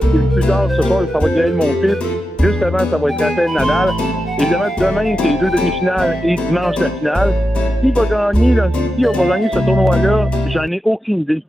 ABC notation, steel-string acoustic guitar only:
X:1
M:3/4
L:1/8
Q:"Swing" 1/4=152
K:Am
V:1 name="Steel-string acoustic guitar"
[C,G,_B,EG] z [C,G,B,EG] z [C,G,B,EG] z | [F,CEA] z [F,CEA] z [F,CEA] z | [E,B,D^G] z [E,B,DG] z [E,B,DG] z | [E,G,CEA] z [E,G,CEA] z [E,G,CEA] z |
[E,G,CEA] z [E,G,CEA] z [E,G,CEA] z | [E,G,CEA] z [E,G,CEA] z [E,G,CEA] z | [E,G,^CEA] z [E,G,CEA] z [E,G,CEA] z | [D,F,CDA] z [D,F,CDA] z [D,F,CDA] z |
[C,G,_B,EG] z [C,G,B,EG] z [C,G,B,EG] z |]